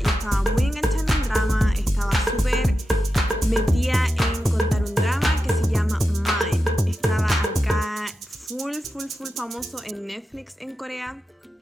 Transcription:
Already playing: log drum bass F1
0.05 kick, clap, shaker
0.21 shaker
0.32 log drum bass F1, open hi-hat, shaker
0.46 cross-stick, shaker
0.58 kick, shaker
0.72 shaker
0.83 log drum bass G1, cross-stick, open hi-hat, shaker
0.98 shaker
1.09 log drum bass F1, kick, clap, shaker
1.23 shaker
1.35 log drum bass A1, cross-stick, open hi-hat, shaker
1.49 log drum bass G1, shaker
1.61 log drum bass F1, kick, shaker
1.76 shaker
1.87 log drum bass F1, open hi-hat, shaker
2.01 shaker
2.12 kick, clap, shaker
2.27 cross-stick, shaker
2.39 log drum bass F1, open hi-hat, shaker
2.53 cross-stick, shaker
2.65 kick, shaker
2.79 shaker
2.90 log drum bass G1, cross-stick, open hi-hat, shaker
3.05 shaker
3.16 kick, clap, shaker
3.30 cross-stick, shaker
3.42 log drum bass G1, open hi-hat, shaker
3.56 cross-stick, shaker
3.68 log drum bass D#2, kick, shaker
3.83 shaker
3.94 log drum bass D#2, open hi-hat, shaker
4.08 shaker
4.19 kick, clap, shaker
4.34 shaker
4.46 log drum bass D#2, open hi-hat, shaker
4.60 cross-stick, shaker
4.71 kick, shaker
4.86 shaker
4.97 log drum bass F2, cross-stick, open hi-hat, shaker
5.12 shaker
5.23 log drum bass D2, kick, clap, shaker
5.37 shaker
5.49 log drum bass D#2, cross-stick, open hi-hat, shaker
5.63 log drum bass D2, shaker
5.75 log drum bass D#2, shaker
5.89 shaker
6.01 log drum bass D#2, open hi-hat, shaker
6.15 shaker
6.26 clap, shaker
6.41 cross-stick, shaker
6.52 log drum bass D#2, open hi-hat, shaker
6.67 cross-stick, shaker
6.78 log drum bass F2, shaker
6.93 shaker
7.04 log drum bass F2, cross-stick, open hi-hat, shaker
7.18 log drum bass D#2, shaker
7.30 log drum bass D2, clap, shaker
7.44 cross-stick, shaker
7.56 log drum bass C2, open hi-hat, shaker
7.70 log drum bass D2, cross-stick, shaker
7.82 shaker
7.96 shaker
8.08 shaker
8.22 shaker
8.33 shaker
8.48 shaker
8.59 shaker
8.73 shaker
8.85 shaker
9.00 shaker
9.10 shaker
9.25 shaker
9.36 shaker
9.51 shaker
9.63 shaker
9.77 shaker

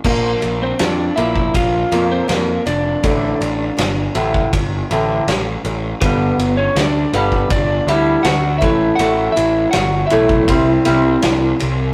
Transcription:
0.04 picked electric bass A#1, steel-string acoustic guitar A#2 F3 A#3, lead electric guitar A#3 A#4, kick, crash
0.41 picked electric bass A#1, steel-string acoustic guitar A#2 F3, ride
0.62 lead electric guitar C4 C5
0.79 picked electric bass F2, steel-string acoustic guitar A#2 F3, lead electric guitar D4 D5, snare, ride
1.16 picked electric bass A#1, steel-string acoustic guitar A#2 F3 A#3, lead electric guitar E4 E5, ride
1.36 kick
1.54 picked electric bass A#1, steel-string acoustic guitar A#2 F3, lead electric guitar F4 F5, kick, ride
1.92 picked electric bass F2, steel-string acoustic guitar A#2 F3 A#3, ride
2.11 lead electric guitar C4 C5
2.28 picked electric bass F2, steel-string acoustic guitar A#2 F3, lead electric guitar A#3 A#4, snare, ride
2.66 picked electric bass F1, steel-string acoustic guitar A#2 F3, lead electric guitar D4 D5, ride
3.03 picked electric bass A1, steel-string acoustic guitar D2 A2 D3, kick, ride
3.41 picked electric bass A1, steel-string acoustic guitar D2 A2, ride
3.77 picked electric bass G1, steel-string acoustic guitar D2 A2, snare, ride
4.15 picked electric bass A1, steel-string acoustic guitar D2 A2 D3, ride
4.34 kick
4.53 picked electric bass G1, steel-string acoustic guitar D2 A2, kick, ride
4.91 picked electric bass A1, steel-string acoustic guitar D2 A2 D3, ride
5.27 picked electric bass A1, steel-string acoustic guitar D2 A2, snare, ride
5.65 picked electric bass A1, steel-string acoustic guitar D2 A2, ride
6.01 picked electric bass G1, steel-string acoustic guitar G2 D3 G3, lead electric guitar B3 B4, kick, ride
6.38 picked electric bass G1, steel-string acoustic guitar G2 D3, ride
6.57 lead electric guitar C#4 C#5
6.76 picked electric bass D2, steel-string acoustic guitar G2 D3, lead electric guitar D5, snare, ride
6.81 lead electric guitar D4
7.13 picked electric bass G1, steel-string acoustic guitar G2 D3 G3, lead electric guitar B3 B4, ride
7.32 kick
7.50 picked electric bass G1, steel-string acoustic guitar G2 D3, lead electric guitar D5, kick, ride
7.55 lead electric guitar D4
7.87 picked electric bass D2, steel-string acoustic guitar G2 D3 G3, lead electric guitar E5, ride
7.94 lead electric guitar E4
8.23 picked electric bass D2, steel-string acoustic guitar G2, lead electric guitar F#5, snare, ride
8.27 lead electric guitar F#4
8.58 picked electric bass A1, steel-string acoustic guitar A2 E3 A3, lead electric guitar E5, kick, ride
8.64 lead electric guitar E4
8.96 steel-string acoustic guitar A2 E3, lead electric guitar F#5, ride
9.00 picked electric bass A1, steel-string acoustic guitar A3, lead electric guitar F#4
9.32 steel-string acoustic guitar A2, lead electric guitar E5
9.36 picked electric bass A1, steel-string acoustic guitar E3, lead electric guitar E4, ride
9.71 steel-string acoustic guitar A2 E3, lead electric guitar F#4 F#5, snare, ride
9.75 picked electric bass G1
10.07 lead electric guitar E5, ride
10.11 picked electric bass B1, steel-string acoustic guitar A2 E3 A3, lead electric guitar E4
10.29 kick
10.48 picked electric bass C2, steel-string acoustic guitar C3 G3 C4, kick, ride
10.85 picked electric bass C2, steel-string acoustic guitar C3 G3 C4, snare, ride
11.22 picked electric bass C2, steel-string acoustic guitar C3 G3, snare, ride
11.59 picked electric bass C2, steel-string acoustic guitar C3 G3, ride

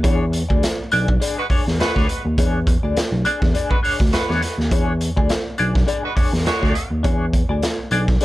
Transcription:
0.03 tine electric piano E2, clean electric guitar D4 G#4 C#5, kick, closed hi-hat
0.32 muted clean electric guitar stroke, closed hi-hat
0.49 tine electric piano D2, clean electric guitar D4 G#4 D5, kick
0.63 snare, closed hi-hat
0.79 tine electric piano B1, muted clean electric guitar stroke
0.92 tine electric piano B1, clean electric guitar D4 G#4 D5, closed hi-hat
1.08 muted clean electric guitar stroke, kick
1.20 clean electric guitar D4 G#4 D5, closed hi-hat
1.37 horn section G#3 F#4 B4, muted clean electric guitar stroke
1.50 tine electric piano E2, clean electric guitar D4 G#4 C#5, kick, open hi-hat
1.66 tine electric piano E2, muted clean electric guitar stroke, snare
1.79 tine electric piano D2, horn section G#3 F#4 B4, muted clean electric guitar stroke, snare, closed hi-hat
1.95 tine electric piano D2, clean electric guitar D4 G#4 C#5, kick, snare
2.08 muted clean electric guitar stroke, closed hi-hat
2.25 tine electric piano D#2, muted clean electric guitar stroke
2.38 tine electric piano E2, clean electric guitar D4 G#4 C#5, kick, closed hi-hat
2.67 muted clean electric guitar stroke, kick, closed hi-hat
2.83 tine electric piano D2, clean electric guitar D4 G#4 D5
2.97 snare, closed hi-hat
3.12 tine electric piano B1, muted clean electric guitar stroke
3.25 clean electric guitar D4 G#4 D5, closed hi-hat
3.41 tine electric piano E2, muted clean electric guitar stroke, kick, snare
3.54 clean electric guitar D4 G#4 D5, closed hi-hat
3.70 horn section G#3 F#4 B4, muted clean electric guitar stroke, kick
3.83 tine electric piano D2, clean electric guitar D4 G#4 C#5, open hi-hat
4.00 tine electric piano D2, muted clean electric guitar stroke, kick, snare
4.12 tine electric piano E2, horn section G#3 F#4 B4, muted clean electric guitar stroke, snare, closed hi-hat
4.29 tine electric piano E2, clean electric guitar D4 G#4 C#5, snare
4.42 muted clean electric guitar stroke, snare, closed hi-hat
4.58 tine electric piano D#2, muted clean electric guitar stroke, snare
4.71 tine electric piano E2, clean electric guitar D4 G#4 C#5, kick, closed hi-hat
5.01 muted clean electric guitar stroke, closed hi-hat
5.17 tine electric piano D2, clean electric guitar D4 G#4 D5, kick
5.29 snare, closed hi-hat
5.45 tine electric piano B1, muted clean electric guitar stroke
5.58 tine electric piano B1, clean electric guitar D4 G#4 D5, closed hi-hat
5.75 muted clean electric guitar stroke, kick, snare
5.87 clean electric guitar D4 G#4 D5, closed hi-hat
6.03 horn section G#3 F#4 B4, muted clean electric guitar stroke
6.15 tine electric piano E2, clean electric guitar D4 G#4 C#5, kick, open hi-hat
6.33 tine electric piano E2, muted clean electric guitar stroke, snare
6.45 tine electric piano D2, horn section G#3 F#4 C#5, muted clean electric guitar stroke, snare, closed hi-hat
6.62 tine electric piano D2, clean electric guitar D4 G#4 C#5, kick, snare
6.74 muted clean electric guitar stroke, closed hi-hat
6.91 tine electric piano D#2, muted clean electric guitar stroke
7.03 tine electric piano E2, clean electric guitar D4 G#4 C#5, kick, closed hi-hat
7.33 muted clean electric guitar stroke, kick, closed hi-hat
7.49 tine electric piano D2, clean electric guitar D4 G#4 D5
7.63 snare, closed hi-hat
7.79 tine electric piano B1, muted clean electric guitar stroke
7.91 tine electric piano B1, clean electric guitar D4 G#4 D5, closed hi-hat
8.08 muted clean electric guitar stroke, kick, snare
8.21 clean electric guitar D4, closed hi-hat

